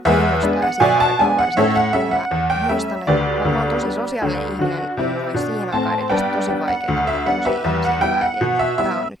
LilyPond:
<<
  \new Staff \with { instrumentName = "Honky-tonk piano" } { \time 2/4 \key g \major \tempo 4 = 79 <gis' b' e''>8. fis''16 <d'' e'' gis''>16 a''16 gis''16 fis''16 | <a' cis'' e''>16 fis''16 e''16 fis''8 g''16 e''8 | <g' b' d''>2~ | <g' b' d''>4. a''8 |
<b' d'' g''>8. fis''8 e''16 fis''16 <g' b' e''>16~ | <g' b' e''>16 fis''16 g''16 fis''8 e''16 e''8 | }
  \new Staff \with { instrumentName = "Honky-tonk piano" } { \clef bass \time 2/4 \key g \major <e, gis>8 <gis b d'>8 b,8 <gis b d'>8 | <a, cis'>8 <g a cis'>8 e,8 <g a cis'>8 | <d, d>8 <d, d>8 <g b d'>8 <d, d>8 | <d fis'>8 <c e'>8 <b, d'>8 <a, c'>8 |
<g, b>8 <g b d'>8 d,8 <g b d'>8 | <e, g>8 <g b e'>8 b,8 <g b e'>8 | }
>>